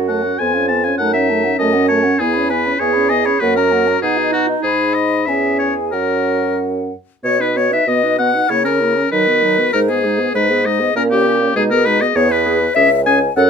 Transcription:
Already playing: F#2 C#4 F#4 F#5
0.09 A3 F#5 A5
0.23 C#4 F#5
0.38 F2 B3 F4 G#5
0.54 C#4 F5
0.68 B3 G#5 A5
0.84 C#4 F5 G#5
0.98 F#2 A3 D#4 F#5 A5
1.13 C#4 E5 F#5
1.29 A3 A5
1.44 C#4 F#5
1.58 F#2 A3 C#4 D#5 A5
1.73 C#4 F#5
1.88 A3 C#5 A5
2.03 C#4 F#5
2.19 E2 B3 E4 G#4 G#5
2.34 C#4 B5
2.50 B3 B4 G#5
2.66 C#4 B5
2.79 E2 B3 G#4 C#5 G#5
2.93 C#4 B5
3.09 B3 D#5 G#5
3.25 C#4 C#5 B5
3.40 F#2 A#3 F#4 B4 F#5
3.56 C#4 A#4 A#5
3.72 A#3 F#5
3.87 C#4 A#5
4.02 B2 D#4 F#4 G#4 F#5
4.17 D#4 D#5
4.33 F#4 F#5
4.48 D#4 D#5
4.63 G#2 D#4 G#4 B5
4.94 D#5
5.26 E2 C#4 G#4 E5 G#5
5.59 C#5
5.92 F#2 C#4 F#4 A#4 F#5
7.24 B2 B3 F#4 C#5
7.40 D#4 B4
7.56 B3 F#4 C#5
7.72 D#4 B4 E5
7.86 B2 B3 F#4 D#5
8.02 D#4 B4
8.18 B3 F#4 F#5
8.33 D#4 B4
8.49 C#3 A#3 E4 C#5
8.64 C#4 A#4
8.81 A#3 E4
8.96 C#4
9.12 D#3 F#3 D#4 B4
9.28 B3 F#4
9.43 F#3 D#4
9.59 B3 F#4
9.72 G#2 G#3 D#4 A#4
9.88 B3 G#4
10.05 G#3 D#4
10.19 B3 G#4
10.34 G#2 G#3 D#4 B4
10.50 B3 G#4
10.65 G#3 D#4 D#5
10.80 B3 G#4
10.95 A#2 A#3 C#4 A#4
11.10 A#3 C#4 G4
11.26 A#3 C#4
11.41 A#3 C#4
11.56 B2 G#3 D#4 G#4
11.71 B3 G#4 A#4
11.85 G#3 D#4 B4
12.01 B3 G#4 D#5
12.15 E2 B3 G#4 C#5
12.29 B4
12.46 B3 G#4
12.75 C#2 C#4 G#4 E5
13.05 C#4 G#4 G#5
13.36 F#2 C#4 A4 F#5

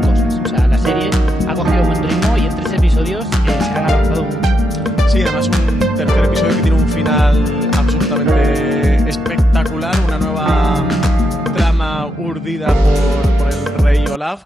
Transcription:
Already playing: D#2 C#3 D#3 F#3 D#4 F#4 C#5 F5
0.03 kick, low conga, shaker
0.18 high conga, shaker
0.30 shaker
0.45 cross-stick, high conga, shaker
0.58 kick, shaker
0.73 high conga, shaker
0.84 D#3 D#4 F#4 C#5 F#5, cross-stick, shaker
1.01 shaker
1.12 kick, clap, low conga, shaker
1.28 cross-stick, shaker
1.40 high conga, low conga, shaker
1.55 shaker
1.65 F2 D#3 F3 G#3 D#4 G4 G5, kick, shaker
1.70 G#4 F5
1.83 high conga, shaker
1.95 shaker
2.10 snare, shaker
2.23 kick, clap, low conga, shaker
2.38 high conga, shaker
2.50 shaker
2.65 cross-stick, high conga, shaker
2.78 kick, shaker
2.93 high conga, shaker
3.06 shaker
3.21 shaker
3.33 kick, clap, low conga, shaker
3.48 D5 F5, cross-stick, snare, shaker
3.61 F5 G#5, snare, high conga, low conga, shaker
3.76 D#5 G5, cross-stick, shaker
3.85 G2 F3 G3 A#3 D4 A4 F5 A5, kick, shaker
3.90 A#4 D#5
3.98 F5
4.03 high conga, shaker
4.15 shaker
4.31 shaker
4.43 G5, kick, low conga, shaker
4.58 high conga, shaker
4.71 shaker
4.86 cross-stick, high conga, shaker
4.98 D5, kick, shaker
5.13 high conga, shaker
5.25 C5, cross-stick, shaker
5.41 shaker
5.53 kick, clap, low conga, shaker
5.68 cross-stick, shaker
5.81 C5, high conga, low conga, shaker
5.96 shaker
6.05 G3 D4 A4 D5, kick, shaker
6.10 A#4 C5
6.23 high conga, shaker
6.35 D5, shaker
6.51 snare, shaker
6.63 kick, low conga, shaker
6.78 high conga, shaker
6.91 shaker
7.06 cross-stick, high conga, shaker
7.18 kick, shaker
7.33 high conga, shaker
7.46 shaker
7.61 shaker
7.73 kick, clap, low conga, shaker
7.89 cross-stick, shaker
8.01 snare, high conga, low conga, shaker
8.16 cross-stick, shaker
8.26 D#2 C#3 D#3 F#3 D#4 F#4 F5, kick, shaker
8.31 C#5 F5
8.43 high conga, shaker
8.55 shaker
8.71 shaker
8.83 kick, low conga, shaker
8.98 high conga, shaker
9.11 shaker
9.26 cross-stick, high conga, shaker
9.38 kick, shaker
9.53 high conga, shaker
9.66 cross-stick, shaker
9.81 shaker
9.93 kick, clap, low conga, shaker
10.09 cross-stick, shaker
10.21 high conga, low conga, shaker
10.36 shaker
10.46 F3 D#4 G4, kick, shaker
10.51 G#4 F5
10.64 high conga, shaker
10.75 shaker
10.91 snare, shaker
11.03 kick, clap, low conga, shaker
11.19 high conga, shaker
11.31 shaker
11.46 cross-stick, high conga, shaker
11.59 kick, snare
12.66 G1 G3 A#3 D4 A4 F5 A5, kick, downlifter, shaker
12.71 A#4 F5
12.85 shaker
12.96 open hi-hat, shaker
13.12 A#1, shaker
13.24 kick, shaker
13.39 shaker
13.51 G2, open hi-hat, shaker
13.66 cross-stick, shaker
13.79 kick, shaker
13.94 shaker
14.06 G1, cross-stick, open hi-hat, shaker

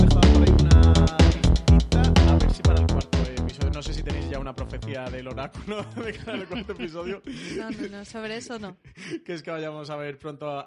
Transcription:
0.00 D1
0.11 D3, closed hi-hat
0.23 D2 F#3, kick, snare, closed hi-hat
0.35 D4, closed hi-hat
0.47 D1 F#3, closed hi-hat
0.59 D2, closed hi-hat
0.71 E2, kick, closed hi-hat
0.83 closed hi-hat
0.95 E1, closed hi-hat
1.07 closed hi-hat
1.19 E2, kick, snare, closed hi-hat
1.32 closed hi-hat
1.44 E1, kick, closed hi-hat
1.56 closed hi-hat
1.68 E2, kick, closed hi-hat
1.80 closed hi-hat
1.92 E1, closed hi-hat
2.04 closed hi-hat
2.16 E2, kick, snare, closed hi-hat
2.28 closed hi-hat
2.40 E1, closed hi-hat
2.65 E2, kick, closed hi-hat
2.77 closed hi-hat
2.89 E1, closed hi-hat
3.01 closed hi-hat
3.13 E2, kick, snare, closed hi-hat
3.25 closed hi-hat
3.37 E1, closed hi-hat
3.49 closed hi-hat
3.61 E2, kick, closed hi-hat
3.73 closed hi-hat
3.86 E1, closed hi-hat
3.98 closed hi-hat
4.10 E2, kick, snare, closed hi-hat
4.22 closed hi-hat
4.34 E1, closed hi-hat
4.58 A1, kick, closed hi-hat
4.70 closed hi-hat
4.82 A2, closed hi-hat
4.94 closed hi-hat
5.07 A1, kick, snare, closed hi-hat
5.19 closed hi-hat
5.31 A2, kick, closed hi-hat
5.43 closed hi-hat
5.55 A1, kick, closed hi-hat
5.67 closed hi-hat
5.79 A2, closed hi-hat
5.91 closed hi-hat
6.03 A1, kick, snare, closed hi-hat
6.15 closed hi-hat
6.27 A2, closed hi-hat
6.52 D2, kick, closed hi-hat
6.64 closed hi-hat
6.76 D1, closed hi-hat
6.88 closed hi-hat
7.00 D2, kick, snare, closed hi-hat
7.12 closed hi-hat
7.24 D1, kick, closed hi-hat
7.36 closed hi-hat
7.48 D2, kick, closed hi-hat
7.60 closed hi-hat
7.73 D1, closed hi-hat
7.85 closed hi-hat
7.97 D2, kick, snare, closed hi-hat
8.09 closed hi-hat
8.21 D1, closed hi-hat

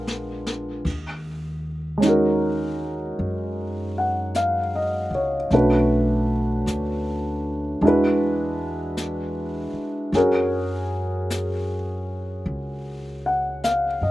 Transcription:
Already playing: A#1 G#3 B3 D4 F4 A#4
0.07 snare
0.47 snare
0.85 D#2, brush sweep, kick, ride
1.98 G#3 C#4
2.02 D#4 F#4, brush sweep, snare, hi-hat pedal
2.09 A#4
3.19 F#2, brush sweep
3.98 F#5
4.35 F5, brush sweep, snare, hi-hat pedal
4.75 D#5
5.10 C#2
5.15 C#5
5.50 B1 A3 C#4 D4 F#4, brush sweep, snare
5.55 B4
6.66 D2, brush sweep, snare, hi-hat pedal
7.81 E2 G#3 D4 E4, brush sweep
7.86 F#4 B4
8.97 brush sweep, snare, hi-hat pedal
9.73 muted upright bass stroke
10.12 F#2 C#4 G#4, brush sweep, snare
10.16 F#4 A#4
11.30 brush sweep, snare, hi-hat pedal
12.46 C#2, brush sweep
13.26 F#5
13.64 F5, brush sweep, snare, hi-hat pedal
14.01 F#2 D#5

